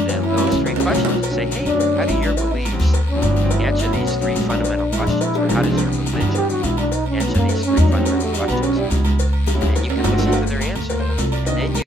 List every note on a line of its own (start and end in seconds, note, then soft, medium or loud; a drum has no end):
0.00 0.47 F#2 loud
0.08 0.24 E3 medium
0.08 0.24 F#3 medium
0.08 0.24 A#3 medium
0.08 0.24 C#4 medium
0.08 cowbell loud
0.08 maracas medium
0.23 0.63 E4 loud
0.23 high conga soft
0.23 low agogo medium
0.29 0.40 E3 medium
0.29 0.40 F#3 medium
0.29 0.41 A#3 medium
0.29 0.41 C#4 medium
0.37 cowbell medium
0.37 high conga loud
0.37 high timbale loud
0.37 low agogo loud
0.37 short guiro medium
0.37 maracas medium
0.44 0.74 E3 medium
0.44 0.75 F#3 medium
0.44 0.75 A#3 medium
0.44 0.75 C#4 medium
0.44 high timbale medium
0.52 0.92 C#2 loud
0.52 cowbell medium
0.52 high conga medium
0.52 short guiro medium
0.52 maracas soft
0.66 cowbell loud
0.66 high conga soft
0.66 low timbale medium
0.66 low agogo medium
0.66 long guiro medium
0.66 maracas medium
0.76 high bongo loud
0.76 high timbale medium
0.80 0.94 E5 medium
0.80 high conga soft
0.80 low agogo loud
0.80 maracas medium
0.86 1.12 E3 medium
0.86 1.13 F#3 medium
0.86 1.13 A#3 medium
0.86 1.13 C#4 loud
0.86 high bongo medium
0.86 low timbale medium
0.94 1.60 B1 loud
0.94 1.21 F#5 medium
0.94 cowbell medium
0.94 high conga medium
0.94 low timbale medium
0.94 low agogo loud
0.94 short guiro medium
0.94 maracas medium
1.05 high conga medium
1.05 low timbale loud
1.05 short guiro medium
1.05 maracas soft
1.09 cowbell medium
1.09 low bongo medium
1.14 low timbale medium
1.23 cowbell loud
1.23 high conga soft
1.23 low agogo loud
1.23 maracas medium
1.30 1.50 D3 medium
1.30 1.50 F#3 medium
1.30 1.50 A3 medium
1.30 1.51 C#4 loud
1.38 high conga soft
1.51 cowbell medium
1.51 high conga medium
1.51 low timbale medium
1.51 low agogo medium
1.51 short guiro medium
1.51 maracas medium
1.58 1.68 D3 medium
1.58 1.69 F#3 medium
1.58 1.69 A3 medium
1.58 1.69 C#4 medium
1.65 2.05 F#2 medium
1.65 2.11 D4 loud
1.65 cowbell medium
1.65 high conga soft
1.65 low conga medium
1.65 low agogo loud
1.65 short guiro medium
1.65 maracas soft
1.73 1.88 D3 medium
1.73 1.88 F#3 medium
1.73 1.88 A3 medium
1.73 1.89 C#4 loud
1.80 cowbell loud
1.80 high conga soft
1.80 long guiro medium
1.80 maracas medium
1.94 2.34 D3 medium
1.94 2.34 F#3 medium
1.94 2.35 A3 medium
1.94 2.35 C#4 medium
1.94 high conga soft
2.08 2.74 A1 loud
2.08 2.23 E4 medium
2.08 cowbell medium
2.08 high conga medium
2.08 low timbale medium
2.08 low agogo medium
2.08 short guiro medium
2.08 maracas medium
2.23 2.39 D4 medium
2.23 cowbell medium
2.23 high conga medium
2.23 low agogo loud
2.23 short guiro medium
2.23 maracas soft
2.37 2.54 E4 medium
2.37 cowbell loud
2.37 high conga soft
2.37 maracas medium
2.51 2.66 B3 medium
2.51 high conga soft
2.51 low agogo medium
2.65 cowbell medium
2.65 high conga medium
2.65 low timbale medium
2.65 low agogo loud
2.65 short guiro medium
2.65 maracas medium
2.72 2.93 E3 medium
2.72 2.94 G3 medium
2.72 2.94 B3 medium
2.72 2.94 C4 medium
2.79 3.19 D2 medium
2.79 cowbell medium
2.79 high conga medium
2.79 short guiro medium
2.79 maracas soft
2.94 cowbell loud
2.94 high conga soft
2.94 low agogo medium
2.94 long guiro medium
2.94 maracas medium
3.08 3.54 D4 medium
3.08 high conga soft
3.08 low agogo medium
3.14 3.25 E3 medium
3.14 3.25 F#3 medium
3.14 3.25 B3 medium
3.14 3.26 C4 medium
3.22 3.88 G1 loud
3.22 cowbell medium
3.22 high conga medium
3.22 low timbale medium
3.22 low agogo medium
3.22 short guiro medium
3.22 maracas medium
3.29 3.39 E3 medium
3.29 3.39 F#3 medium
3.29 3.39 B3 medium
3.29 3.40 C4 medium
3.36 cowbell medium
3.36 high conga medium
3.36 short guiro medium
3.36 maracas soft
3.43 3.50 E3 medium
3.43 3.51 F#3 medium
3.43 3.51 B3 medium
3.43 3.51 C4 loud
3.51 3.68 E4 medium
3.51 cowbell loud
3.51 high conga soft
3.51 low agogo medium
3.51 maracas medium
3.57 3.77 F#3 medium
3.57 3.78 A3 medium
3.57 3.78 B3 medium
3.57 3.78 C#4 medium
3.67 3.82 D4 loud
3.79 3.94 E4 loud
3.79 cowbell medium
3.79 high conga medium
3.79 low timbale medium
3.79 low agogo medium
3.79 short guiro medium
3.79 maracas medium
3.85 3.96 F#3 medium
3.85 3.96 A3 medium
3.85 3.96 B3 medium
3.85 3.97 C#4 medium
3.93 4.33 B1 medium
3.93 4.07 B3 medium
3.93 cowbell medium
3.93 high conga soft
3.93 low conga medium
3.93 low agogo loud
3.93 short guiro medium
3.93 maracas soft
4.00 4.15 F#3 medium
4.00 4.15 A3 medium
4.00 4.16 B3 medium
4.00 4.16 C#4 medium
4.07 cowbell loud
4.07 high conga soft
4.07 long guiro medium
4.07 maracas medium
4.21 4.61 F#3 loud
4.21 4.61 A3 medium
4.21 4.62 B3 medium
4.21 4.62 C#4 loud
4.21 high conga soft
4.21 maracas medium
4.36 5.02 A#1 loud
4.36 cowbell medium
4.36 high conga medium
4.36 low timbale medium
4.36 low agogo medium
4.36 short guiro medium
4.36 maracas medium
4.50 4.95 D4 medium
4.50 cowbell medium
4.50 low agogo loud
4.50 short guiro medium
4.50 maracas soft
4.64 cowbell loud
4.64 high conga soft
4.64 maracas medium
4.78 high conga soft
4.78 low agogo medium
4.92 5.09 E4 loud
4.92 cowbell medium
4.92 high conga medium
4.92 low timbale medium
4.92 low agogo loud
4.92 short guiro medium
4.92 maracas medium
4.99 5.30 F3 medium
4.99 5.30 G#3 medium
4.99 5.30 C4 medium
4.99 5.30 D4 medium
5.07 5.47 A#2 medium
5.07 5.24 D4 loud
5.07 cowbell medium
5.07 high conga medium
5.07 short guiro medium
5.07 maracas soft
5.21 5.36 E4 loud
5.21 cowbell loud
5.21 low agogo medium
5.21 long guiro medium
5.21 maracas medium
5.35 5.45 D4 loud
5.35 high bongo medium
5.35 high conga soft
5.35 low agogo medium
5.41 5.52 F3 medium
5.41 5.52 G#3 medium
5.41 5.53 C4 medium
5.41 5.53 D4 medium
5.49 6.15 C2 loud
5.49 cowbell medium
5.49 low bongo medium
5.49 high conga medium
5.49 low timbale medium
5.49 low agogo medium
5.49 short guiro medium
5.49 maracas medium
5.56 5.66 F3 medium
5.56 5.67 G#3 medium
5.56 5.67 C4 medium
5.56 5.67 D4 loud
5.63 cowbell medium
5.63 low bongo loud
5.63 high conga medium
5.63 short guiro medium
5.63 maracas soft
5.70 5.78 F3 medium
5.70 5.78 G#3 loud
5.70 5.78 C4 loud
5.70 5.79 D4 loud
5.77 cowbell loud
5.77 high conga soft
5.77 low agogo loud
5.77 long guiro medium
5.77 maracas medium
5.85 6.05 E3 medium
5.85 6.05 G3 medium
5.85 6.06 B3 medium
5.85 6.06 D4 medium
5.92 high conga soft
5.92 maracas medium
6.06 cowbell medium
6.06 high conga medium
6.06 low timbale medium
6.06 low agogo medium
6.06 short guiro medium
6.06 maracas medium
6.13 6.23 E3 loud
6.13 6.24 G3 medium
6.13 6.24 B3 medium
6.13 6.24 D4 loud
6.20 6.61 G2 medium
6.20 cowbell medium
6.20 high conga soft
6.20 low conga medium
6.20 low agogo loud
6.20 short guiro medium
6.20 maracas soft
6.28 6.43 E3 medium
6.28 6.43 G3 medium
6.28 6.43 B3 medium
6.28 6.44 D4 loud
6.35 6.49 G4 loud
6.35 cowbell loud
6.35 high conga soft
6.35 long guiro medium
6.35 maracas medium
6.49 6.89 E3 medium
6.49 6.89 G3 medium
6.49 6.89 B3 medium
6.49 6.89 D4 medium
6.49 6.66 F#4 medium
6.49 high conga soft
6.49 maracas medium
6.63 7.29 B1 loud
6.63 6.78 E4 medium
6.63 cowbell medium
6.63 high conga medium
6.63 low timbale medium
6.63 low agogo medium
6.63 short guiro medium
6.63 maracas medium
6.77 6.95 D4 loud
6.77 cowbell medium
6.77 low agogo loud
6.77 short guiro medium
6.77 maracas soft
6.92 7.07 D#4 medium
6.92 cowbell medium
6.92 long guiro medium
6.92 maracas medium
7.06 7.23 C#4 medium
7.06 high conga soft
7.06 low agogo medium
7.20 7.35 B3 medium
7.20 cowbell medium
7.20 high conga medium
7.20 low timbale medium
7.20 low agogo loud
7.20 short guiro medium
7.20 maracas medium
7.27 7.57 F#3 medium
7.27 7.57 A3 medium
7.27 7.58 C#4 medium
7.27 7.58 D#4 medium
7.35 7.74 F#2 medium
7.35 7.52 A#3 medium
7.35 cowbell medium
7.35 high conga loud
7.35 short guiro medium
7.35 maracas soft
7.49 7.64 A3 medium
7.49 cowbell loud
7.49 high conga soft
7.49 low agogo medium
7.49 long guiro medium
7.49 maracas medium
7.63 7.80 C#4 loud
7.63 high conga soft
7.63 low agogo medium
7.63 maracas medium
7.70 7.80 F#3 medium
7.70 7.80 A3 medium
7.70 7.80 C#4 medium
7.70 7.81 D#4 medium
7.77 8.43 E2 loud
7.77 7.94 D#4 loud
7.77 cowbell medium
7.77 high conga loud
7.77 low timbale medium
7.77 low agogo loud
7.77 short guiro medium
7.77 maracas medium
7.84 7.94 F#3 medium
7.84 7.94 A3 medium
7.84 7.95 C#4 medium
7.84 7.95 D#4 medium
7.91 8.08 C4 medium
7.91 cowbell medium
7.91 high conga medium
7.91 short guiro medium
7.91 maracas soft
7.98 8.05 F#3 medium
7.98 8.06 A3 medium
7.98 8.06 C#4 medium
7.98 8.06 D#4 medium
8.05 8.20 C#4 medium
8.05 cowbell loud
8.05 low agogo loud
8.05 long guiro medium
8.05 maracas medium
8.12 8.32 G3 medium
8.12 8.32 B3 medium
8.12 8.33 D4 medium
8.12 8.33 F#4 medium
8.20 8.38 A3 medium
8.20 high conga soft
8.20 maracas medium
8.34 8.49 G3 medium
8.34 cowbell medium
8.34 high conga medium
8.34 low timbale medium
8.34 low agogo medium
8.34 short guiro medium
8.34 maracas medium
8.40 8.51 G3 medium
8.40 8.51 B3 medium
8.40 8.51 D4 medium
8.40 8.51 F#4 medium
8.48 8.88 B1 medium
8.48 8.66 B3 loud
8.48 cowbell medium
8.48 high conga soft
8.48 low conga medium
8.48 low agogo loud
8.48 short guiro medium
8.48 maracas soft
8.55 8.70 G3 medium
8.55 8.70 B3 medium
8.55 8.70 D4 medium
8.55 8.71 F#4 medium
8.62 8.77 C#4 medium
8.62 cowbell loud
8.62 high conga soft
8.62 long guiro medium
8.62 maracas medium
8.76 9.16 G3 medium
8.76 8.86 G3 medium
8.76 9.16 B3 medium
8.76 9.16 D4 medium
8.76 9.17 E4 medium
8.76 high conga soft
8.90 9.56 C#2 loud
8.90 cowbell medium
8.90 high conga medium
8.90 low timbale medium
8.90 low agogo medium
8.90 short guiro medium
8.90 maracas medium
9.04 cowbell medium
9.04 high conga medium
9.04 low agogo loud
9.04 short guiro medium
9.04 maracas soft
9.19 cowbell loud
9.19 long guiro medium
9.19 maracas medium
9.33 high conga soft
9.33 low agogo medium
9.47 cowbell medium
9.47 high bongo medium
9.47 high conga medium
9.47 low timbale medium
9.47 low agogo loud
9.47 short guiro medium
9.47 maracas medium
9.54 9.76 G3 medium
9.54 9.76 B3 medium
9.54 9.76 C#4 medium
9.54 9.76 E4 medium
9.61 10.01 D2 loud
9.61 cowbell medium
9.61 high bongo loud
9.61 high conga medium
9.61 short guiro medium
9.61 maracas soft
9.75 cowbell loud
9.75 low bongo medium
9.75 high conga soft
9.75 low agogo medium
9.75 long guiro medium
9.75 maracas medium
9.90 high conga soft
9.90 high timbale loud
9.90 low agogo medium
9.96 10.07 A3 loud
9.96 10.07 C4 medium
9.96 10.07 D4 medium
9.96 10.07 F#4 loud
10.04 10.70 G1 loud
10.04 cowbell medium
10.04 low bongo medium
10.04 high conga loud
10.04 low timbale loud
10.04 low agogo loud
10.04 short guiro medium
10.04 maracas medium
10.11 10.21 A3 medium
10.11 10.21 C4 medium
10.11 10.22 D4 medium
10.11 10.22 F#4 loud
10.18 cowbell medium
10.18 low bongo loud
10.18 high conga medium
10.18 low timbale medium
10.18 short guiro medium
10.18 maracas soft
10.25 10.31 A3 loud
10.25 10.33 C4 loud
10.25 10.33 D4 loud
10.25 10.33 F#4 loud
10.32 10.88 A3 medium
10.32 10.88 A#3 soft
10.32 10.89 F4 medium
10.32 cowbell loud
10.32 high conga soft
10.32 low agogo loud
10.32 long guiro medium
10.32 maracas medium
10.47 maracas medium
10.61 cowbell medium
10.61 high conga medium
10.61 low timbale medium
10.61 low agogo medium
10.61 short guiro medium
10.61 maracas medium
10.75 11.15 D2 loud
10.75 cowbell medium
10.75 high conga soft
10.75 low conga medium
10.75 low agogo medium
10.75 short guiro medium
10.75 maracas soft
10.89 11.02 A3 soft
10.89 11.03 A#3 soft
10.89 11.03 F4 soft
10.89 10.99 A#4 medium
10.89 cowbell loud
10.89 high conga soft
10.89 long guiro medium
10.89 maracas medium
11.00 11.09 C5 medium
11.04 high conga soft
11.09 11.18 A#4 medium
11.18 11.82 C2 loud
11.18 11.32 A4 medium
11.18 cowbell medium
11.18 high conga medium
11.18 low timbale medium
11.18 low agogo medium
11.18 short guiro medium
11.18 maracas medium
11.32 11.46 D5 medium
11.32 cowbell medium
11.32 low agogo loud
11.32 short guiro medium
11.32 maracas soft
11.46 11.82 D#3 medium
11.46 11.82 A#3 medium
11.46 11.82 D4 medium
11.46 11.60 D#5 loud
11.46 cowbell loud
11.46 high conga soft
11.46 long guiro medium
11.46 maracas medium
11.61 11.75 G4 medium
11.61 high conga soft
11.61 low agogo medium
11.75 11.82 A#4 medium
11.75 cowbell medium
11.75 high conga medium
11.75 low timbale medium
11.75 low agogo loud
11.75 short guiro medium
11.75 maracas medium